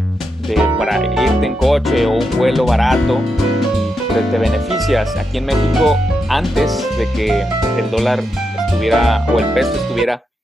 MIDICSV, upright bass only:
0, 0, Header, 1, 3, 480
1, 0, Start_track
1, 0, Tempo, 353149
1, 1242, Time_signature, 3, 2, 24, 8
1, 13657, End_track
2, 0, Start_track
2, 0, Title_t, "Upright bass"
2, 0, Program_c, 0, 32
2, 0, Note_on_c, 0, 42, 89
2, 268, Note_off_c, 0, 42, 0
2, 282, Note_on_c, 0, 40, 83
2, 748, Note_off_c, 0, 40, 0
2, 761, Note_on_c, 0, 38, 94
2, 1052, Note_off_c, 0, 38, 0
2, 1239, Note_on_c, 0, 35, 89
2, 1692, Note_off_c, 0, 35, 0
2, 1700, Note_on_c, 0, 37, 97
2, 2001, Note_off_c, 0, 37, 0
2, 2188, Note_on_c, 0, 38, 95
2, 2652, Note_off_c, 0, 38, 0
2, 2660, Note_on_c, 0, 33, 88
2, 3123, Note_off_c, 0, 33, 0
2, 3132, Note_on_c, 0, 35, 94
2, 3437, Note_off_c, 0, 35, 0
2, 3626, Note_on_c, 0, 37, 98
2, 3924, Note_off_c, 0, 37, 0
2, 4104, Note_on_c, 0, 45, 82
2, 4578, Note_off_c, 0, 45, 0
2, 4590, Note_on_c, 0, 44, 91
2, 5062, Note_off_c, 0, 44, 0
2, 5070, Note_on_c, 0, 42, 87
2, 5367, Note_off_c, 0, 42, 0
2, 5558, Note_on_c, 0, 43, 86
2, 6026, Note_off_c, 0, 43, 0
2, 6038, Note_on_c, 0, 38, 86
2, 6331, Note_off_c, 0, 38, 0
2, 6522, Note_on_c, 0, 31, 88
2, 6988, Note_off_c, 0, 31, 0
2, 6999, Note_on_c, 0, 30, 84
2, 7466, Note_off_c, 0, 30, 0
2, 7476, Note_on_c, 0, 32, 87
2, 7945, Note_off_c, 0, 32, 0
2, 7962, Note_on_c, 0, 30, 96
2, 8428, Note_off_c, 0, 30, 0
2, 8440, Note_on_c, 0, 29, 81
2, 8900, Note_off_c, 0, 29, 0
2, 8908, Note_on_c, 0, 33, 91
2, 9206, Note_off_c, 0, 33, 0
2, 9384, Note_on_c, 0, 36, 88
2, 9859, Note_off_c, 0, 36, 0
2, 9868, Note_on_c, 0, 34, 83
2, 10341, Note_off_c, 0, 34, 0
2, 10363, Note_on_c, 0, 46, 89
2, 10828, Note_off_c, 0, 46, 0
2, 10836, Note_on_c, 0, 45, 91
2, 11305, Note_off_c, 0, 45, 0
2, 11318, Note_on_c, 0, 43, 90
2, 11785, Note_off_c, 0, 43, 0
2, 11796, Note_on_c, 0, 41, 94
2, 11959, Note_off_c, 0, 41, 0
2, 11959, Note_on_c, 0, 38, 57
2, 12108, Note_off_c, 0, 38, 0
2, 12117, Note_on_c, 0, 35, 73
2, 12259, Note_off_c, 0, 35, 0
2, 12267, Note_on_c, 0, 38, 101
2, 12740, Note_off_c, 0, 38, 0
2, 12756, Note_on_c, 0, 37, 84
2, 13224, Note_off_c, 0, 37, 0
2, 13239, Note_on_c, 0, 35, 85
2, 13657, Note_off_c, 0, 35, 0
2, 13657, End_track
3, 0, Start_track
3, 0, Title_t, "Muted upright bass strokes"
3, 1079, Note_on_c, 9, 29, 38
3, 1215, Note_off_c, 9, 29, 0
3, 2017, Note_on_c, 9, 29, 43
3, 2153, Note_off_c, 9, 29, 0
3, 3458, Note_on_c, 9, 29, 45
3, 3594, Note_off_c, 9, 29, 0
3, 5395, Note_on_c, 9, 29, 38
3, 5531, Note_off_c, 9, 29, 0
3, 6352, Note_on_c, 9, 29, 42
3, 6488, Note_off_c, 9, 29, 0
3, 9221, Note_on_c, 9, 29, 38
3, 9357, Note_off_c, 9, 29, 0
3, 13657, End_track
0, 0, End_of_file